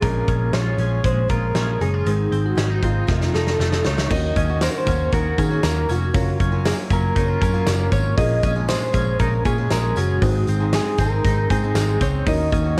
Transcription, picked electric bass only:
0.02 0.23 A#1 loud
0.28 0.49 A#1 loud
0.53 0.74 A#1 loud
0.78 0.99 A#1 loud
1.04 1.25 A#1 loud
1.30 1.51 A#1 medium
1.55 1.76 A#1 medium
1.81 2.02 F#1 medium
2.06 2.27 G#1 loud
2.32 2.53 G#1 loud
2.57 2.78 G#1 loud
2.83 3.04 G#1 loud
3.09 3.30 F1 loud
3.34 3.55 F1 medium
3.59 3.80 F1 loud
3.85 4.06 C#2 medium
4.10 4.31 D#2 loud
4.36 4.67 D#2 loud
4.86 5.08 D#2 loud
5.13 5.34 D#2 loud
5.38 5.59 D#3 loud
5.63 5.84 D#2 loud
5.89 6.10 F1 medium
6.15 6.35 F#1 loud
6.40 6.71 F#1 loud
6.91 7.12 F#1 loud
7.16 7.37 F#1 loud
7.42 7.63 F#2 loud
7.67 7.88 F#1 loud
7.92 8.13 G#1 medium
8.18 8.39 A#1 loud
8.43 8.75 A#1 medium
8.94 9.15 A#1 loud
9.20 9.41 A#1 loud
9.46 9.67 A#2 loud
9.72 9.92 A#1 loud
9.97 10.18 F#1 medium
10.22 10.43 G#1 loud
10.48 10.79 G#1 loud
10.99 11.20 G#1 medium
11.25 11.46 G#1 loud
11.51 11.71 G#2 loud
11.74 11.96 G#1 loud
12.01 12.22 C#2 medium
12.26 12.48 D#2 loud
12.53 12.79 D#2 loud

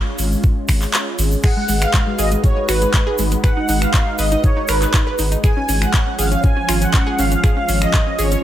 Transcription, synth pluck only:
1.44 1.53 G#4 loud
1.57 1.66 G#3 medium
1.69 1.78 G#3 medium
1.94 2.03 G#3 medium
2.07 2.16 G#3 medium
2.19 2.28 G#4 medium
2.32 2.41 G#3 medium
2.44 2.53 G#3 medium
2.57 2.66 G#3 medium
2.69 2.78 F#4 medium
2.82 2.91 G#3 medium
2.94 3.03 G#3 medium
3.07 3.16 G#4 loud
3.19 3.28 G#3 medium
3.32 3.41 G#3 medium
3.44 3.53 B4 loud
3.57 3.66 D#4 medium
3.69 3.78 D#4 medium
3.94 4.03 D#4 medium
4.07 4.16 D#4 medium
4.19 4.28 B4 medium
4.32 4.41 D#4 medium
4.44 4.53 D#4 medium
4.57 4.66 D#4 medium
4.69 4.78 A#4 loud
4.82 4.91 D#4 medium
4.94 5.03 D#4 medium
5.07 5.16 B4 medium
5.19 5.28 D#4 medium
5.32 5.41 D#4 medium
5.44 5.53 G#4 loud
5.57 5.66 C#4 medium
5.69 5.78 C#4 medium
5.94 6.03 C#4 medium
6.07 6.16 C#4 medium
6.19 6.28 G#4 medium
6.32 6.41 C#4 medium
6.44 6.53 C#4 medium
6.57 6.66 C#4 medium
6.69 6.78 F4 medium
6.82 6.91 C#4 medium
6.94 7.03 C#4 medium
7.07 7.16 G#4 medium
7.19 7.28 C#4 medium
7.32 7.41 C#4 medium
7.44 7.53 G#4 loud
7.57 7.66 C#4 medium
7.69 7.78 C#4 medium
7.94 8.03 C#4 medium
8.07 8.16 C#4 medium
8.19 8.28 G#4 medium
8.32 8.41 C#4 medium

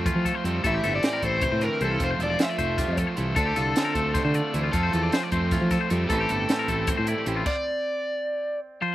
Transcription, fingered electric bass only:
0.15 0.31 F3 medium
0.44 0.60 F2 medium
0.64 0.80 A1 medium
0.83 0.99 G1 medium
1.22 1.46 A1 medium
1.52 1.68 A2 medium
1.81 1.96 C2 medium
2.00 2.16 F1 medium
2.19 2.35 E1 medium
2.59 2.82 F1 medium
2.88 3.04 F2 medium
3.18 3.33 C2 medium
3.36 3.52 D2 medium
3.57 3.72 C2 medium
3.95 4.18 D2 medium
4.25 4.40 D3 medium
4.54 4.69 D2 medium
4.74 4.89 F2 medium
4.94 5.09 E2 medium
5.32 5.55 F2 medium
5.61 5.77 F3 medium
5.91 6.06 F2 medium
6.10 6.26 A1 loud
6.30 6.45 G1 medium
6.69 6.92 A1 medium
6.99 7.14 A2 medium
7.27 7.42 A1 loud

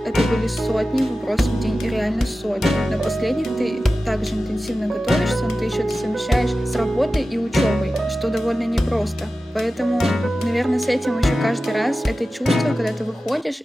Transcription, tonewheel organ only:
0.00 1.34 D#4 medium
0.00 1.34 F#4 medium
0.00 1.34 A#5 medium
1.39 6.28 F#3 medium
1.39 6.28 G#3 medium
1.39 6.28 D#4 medium
1.39 6.28 F#4 medium
6.31 11.19 F#3 medium
6.31 11.19 D#4 medium
11.23 13.41 G#4 medium
11.23 13.41 B4 medium

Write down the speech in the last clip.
это были сотни вопросов в день, и реально сотни. На последних ты также интенсивно готовишься, но ты еще это совмещаешь с работой и учебой, что довольно непросто. Поэтому, наверное, с этим еще каждый раз это чувство, когда ты выходишь,